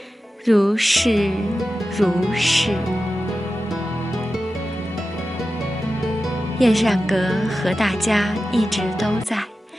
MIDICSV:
0, 0, Header, 1, 4, 480
1, 0, Start_track
1, 0, Key_signature, 4, "major"
1, 0, Tempo, 422535
1, 1089, Time_signature, 4, 2, 24, 8
1, 10492, End_track
2, 0, Start_track
2, 0, Title_t, "Nylon-string guitar"
2, 0, Program_c, 0, 24
2, 1090, Note_on_c, 0, 76, 82
2, 1099, Note_on_c, 0, 64, 71
2, 1302, Note_off_c, 0, 76, 0
2, 1308, Note_off_c, 0, 64, 0
2, 1327, Note_on_c, 0, 68, 74
2, 1337, Note_on_c, 0, 56, 53
2, 1779, Note_off_c, 0, 68, 0
2, 1784, Note_off_c, 0, 56, 0
2, 1812, Note_on_c, 0, 71, 71
2, 1822, Note_on_c, 0, 59, 56
2, 2024, Note_off_c, 0, 71, 0
2, 2029, Note_off_c, 0, 59, 0
2, 2045, Note_on_c, 0, 68, 76
2, 2055, Note_on_c, 0, 56, 56
2, 2259, Note_off_c, 0, 68, 0
2, 2265, Note_off_c, 0, 56, 0
2, 2291, Note_on_c, 0, 66, 78
2, 2301, Note_on_c, 0, 54, 64
2, 2503, Note_off_c, 0, 66, 0
2, 2509, Note_off_c, 0, 54, 0
2, 2527, Note_on_c, 0, 68, 93
2, 2536, Note_on_c, 0, 56, 69
2, 2741, Note_off_c, 0, 68, 0
2, 2745, Note_off_c, 0, 56, 0
2, 2772, Note_on_c, 0, 64, 69
2, 2781, Note_on_c, 0, 52, 57
2, 2983, Note_off_c, 0, 64, 0
2, 2988, Note_off_c, 0, 52, 0
2, 3012, Note_on_c, 0, 64, 75
2, 3022, Note_on_c, 0, 52, 61
2, 3224, Note_off_c, 0, 64, 0
2, 3229, Note_off_c, 0, 52, 0
2, 3249, Note_on_c, 0, 66, 83
2, 3258, Note_on_c, 0, 54, 62
2, 3700, Note_off_c, 0, 66, 0
2, 3705, Note_off_c, 0, 54, 0
2, 3729, Note_on_c, 0, 68, 70
2, 3736, Note_on_c, 0, 56, 61
2, 4180, Note_off_c, 0, 68, 0
2, 4184, Note_off_c, 0, 56, 0
2, 4211, Note_on_c, 0, 64, 81
2, 4220, Note_on_c, 0, 52, 67
2, 4661, Note_off_c, 0, 64, 0
2, 4666, Note_off_c, 0, 52, 0
2, 4694, Note_on_c, 0, 68, 80
2, 4703, Note_on_c, 0, 56, 61
2, 4905, Note_off_c, 0, 68, 0
2, 4909, Note_off_c, 0, 56, 0
2, 4930, Note_on_c, 0, 69, 85
2, 4940, Note_on_c, 0, 57, 62
2, 5142, Note_off_c, 0, 69, 0
2, 5148, Note_off_c, 0, 57, 0
2, 5168, Note_on_c, 0, 73, 89
2, 5178, Note_on_c, 0, 61, 67
2, 5620, Note_off_c, 0, 73, 0
2, 5625, Note_off_c, 0, 61, 0
2, 5652, Note_on_c, 0, 76, 87
2, 5661, Note_on_c, 0, 64, 70
2, 5863, Note_off_c, 0, 76, 0
2, 5868, Note_off_c, 0, 64, 0
2, 5887, Note_on_c, 0, 73, 82
2, 5896, Note_on_c, 0, 61, 65
2, 6100, Note_off_c, 0, 73, 0
2, 6105, Note_off_c, 0, 61, 0
2, 6126, Note_on_c, 0, 71, 81
2, 6136, Note_on_c, 0, 59, 67
2, 6340, Note_off_c, 0, 71, 0
2, 6345, Note_off_c, 0, 59, 0
2, 6370, Note_on_c, 0, 73, 76
2, 6379, Note_on_c, 0, 61, 58
2, 6582, Note_off_c, 0, 73, 0
2, 6588, Note_off_c, 0, 61, 0
2, 6611, Note_on_c, 0, 69, 77
2, 6620, Note_on_c, 0, 57, 62
2, 6823, Note_off_c, 0, 69, 0
2, 6828, Note_off_c, 0, 57, 0
2, 6845, Note_on_c, 0, 69, 78
2, 6855, Note_on_c, 0, 57, 59
2, 7060, Note_off_c, 0, 69, 0
2, 7065, Note_off_c, 0, 57, 0
2, 7086, Note_on_c, 0, 71, 89
2, 7095, Note_on_c, 0, 59, 68
2, 7538, Note_off_c, 0, 71, 0
2, 7543, Note_off_c, 0, 59, 0
2, 7569, Note_on_c, 0, 69, 76
2, 7578, Note_on_c, 0, 57, 57
2, 7782, Note_off_c, 0, 69, 0
2, 7787, Note_off_c, 0, 57, 0
2, 7806, Note_on_c, 0, 66, 85
2, 7816, Note_on_c, 0, 54, 67
2, 8259, Note_off_c, 0, 66, 0
2, 8264, Note_off_c, 0, 54, 0
2, 8288, Note_on_c, 0, 69, 79
2, 8297, Note_on_c, 0, 57, 63
2, 8501, Note_off_c, 0, 69, 0
2, 8506, Note_off_c, 0, 57, 0
2, 8523, Note_on_c, 0, 68, 80
2, 8532, Note_on_c, 0, 56, 58
2, 8739, Note_off_c, 0, 68, 0
2, 8743, Note_off_c, 0, 56, 0
2, 8770, Note_on_c, 0, 76, 86
2, 8779, Note_on_c, 0, 64, 68
2, 8982, Note_off_c, 0, 76, 0
2, 8987, Note_off_c, 0, 64, 0
2, 9008, Note_on_c, 0, 68, 74
2, 9017, Note_on_c, 0, 56, 57
2, 9460, Note_off_c, 0, 68, 0
2, 9464, Note_off_c, 0, 56, 0
2, 9495, Note_on_c, 0, 71, 70
2, 9503, Note_on_c, 0, 59, 55
2, 9705, Note_off_c, 0, 71, 0
2, 9710, Note_off_c, 0, 59, 0
2, 9728, Note_on_c, 0, 68, 76
2, 9737, Note_on_c, 0, 56, 53
2, 9941, Note_off_c, 0, 68, 0
2, 9946, Note_off_c, 0, 56, 0
2, 9973, Note_on_c, 0, 66, 83
2, 9982, Note_on_c, 0, 54, 62
2, 10184, Note_off_c, 0, 66, 0
2, 10189, Note_off_c, 0, 54, 0
2, 10208, Note_on_c, 0, 68, 92
2, 10218, Note_on_c, 0, 56, 69
2, 10421, Note_off_c, 0, 68, 0
2, 10427, Note_off_c, 0, 56, 0
2, 10455, Note_on_c, 0, 64, 70
2, 10492, Note_off_c, 0, 64, 0
2, 10492, End_track
3, 0, Start_track
3, 0, Title_t, "String section"
3, 0, Program_c, 1, 48
3, 1089, Note_on_c, 1, 52, 79
3, 1089, Note_on_c, 1, 66, 82
3, 1090, Note_on_c, 1, 56, 72
3, 4891, Note_off_c, 1, 52, 0
3, 4891, Note_off_c, 1, 56, 0
3, 4930, Note_on_c, 1, 40, 78
3, 4930, Note_on_c, 1, 49, 69
3, 4930, Note_on_c, 1, 57, 71
3, 8731, Note_off_c, 1, 40, 0
3, 8731, Note_off_c, 1, 49, 0
3, 8731, Note_off_c, 1, 57, 0
3, 8770, Note_on_c, 1, 52, 79
3, 8770, Note_on_c, 1, 56, 70
3, 10492, Note_off_c, 1, 52, 0
3, 10492, Note_off_c, 1, 56, 0
3, 10492, Note_off_c, 1, 66, 0
3, 10492, End_track
4, 0, Start_track
4, 0, Title_t, "Tine electric piano"
4, 0, Program_c, 2, 4
4, 1089, Note_on_c, 2, 40, 90
4, 1329, Note_on_c, 2, 52, 74
4, 1337, Control_c, 2, 64, 127
4, 1569, Note_on_c, 2, 54, 91
4, 1808, Note_on_c, 2, 56, 87
4, 2274, Note_off_c, 2, 52, 0
4, 2288, Note_on_c, 2, 52, 83
4, 2289, Note_off_c, 2, 40, 0
4, 2528, Note_on_c, 2, 47, 84
4, 2760, Note_off_c, 2, 47, 0
4, 2769, Note_off_c, 2, 54, 0
4, 2773, Note_on_c, 2, 47, 76
4, 3007, Note_on_c, 2, 40, 92
4, 3009, Note_off_c, 2, 56, 0
4, 3233, Note_off_c, 2, 52, 0
4, 3247, Note_on_c, 2, 52, 75
4, 3485, Note_on_c, 2, 54, 91
4, 3724, Note_on_c, 2, 56, 83
4, 3971, Note_off_c, 2, 47, 0
4, 4197, Note_off_c, 2, 52, 0
4, 4208, Note_off_c, 2, 40, 0
4, 4210, Note_on_c, 2, 52, 83
4, 4444, Note_on_c, 2, 47, 83
4, 4675, Note_off_c, 2, 47, 0
4, 4687, Note_off_c, 2, 54, 0
4, 4689, Note_on_c, 2, 47, 76
4, 4927, Note_off_c, 2, 56, 0
4, 4927, Note_on_c, 2, 40, 92
4, 4929, Note_off_c, 2, 47, 0
4, 4930, Note_off_c, 2, 52, 0
4, 4944, Control_c, 2, 64, 0
4, 5121, Control_c, 2, 64, 127
4, 5170, Note_on_c, 2, 52, 76
4, 5408, Note_on_c, 2, 54, 84
4, 5648, Note_on_c, 2, 57, 85
4, 6118, Note_off_c, 2, 52, 0
4, 6128, Note_off_c, 2, 40, 0
4, 6131, Note_on_c, 2, 52, 80
4, 6366, Note_on_c, 2, 49, 85
4, 6597, Note_off_c, 2, 49, 0
4, 6609, Note_off_c, 2, 54, 0
4, 6611, Note_on_c, 2, 49, 77
4, 6845, Note_on_c, 2, 40, 88
4, 6848, Note_off_c, 2, 57, 0
4, 7073, Note_off_c, 2, 52, 0
4, 7086, Note_on_c, 2, 52, 76
4, 7329, Note_on_c, 2, 54, 86
4, 7566, Note_on_c, 2, 57, 82
4, 7810, Note_off_c, 2, 49, 0
4, 8041, Note_off_c, 2, 52, 0
4, 8047, Note_off_c, 2, 40, 0
4, 8054, Note_on_c, 2, 52, 87
4, 8288, Note_on_c, 2, 49, 83
4, 8514, Note_off_c, 2, 49, 0
4, 8528, Note_on_c, 2, 49, 78
4, 8529, Note_off_c, 2, 54, 0
4, 8768, Note_off_c, 2, 57, 0
4, 8769, Note_off_c, 2, 49, 0
4, 8769, Note_on_c, 2, 40, 89
4, 8772, Note_off_c, 2, 52, 0
4, 8782, Control_c, 2, 64, 0
4, 8960, Control_c, 2, 64, 127
4, 9009, Note_on_c, 2, 52, 74
4, 9248, Note_on_c, 2, 54, 89
4, 9488, Note_on_c, 2, 56, 87
4, 9959, Note_off_c, 2, 52, 0
4, 9969, Note_off_c, 2, 40, 0
4, 9972, Note_on_c, 2, 52, 84
4, 10211, Note_on_c, 2, 47, 84
4, 10442, Note_off_c, 2, 47, 0
4, 10449, Note_off_c, 2, 54, 0
4, 10456, Note_on_c, 2, 47, 79
4, 10492, Note_off_c, 2, 47, 0
4, 10492, Note_off_c, 2, 52, 0
4, 10492, Note_off_c, 2, 56, 0
4, 10492, End_track
0, 0, End_of_file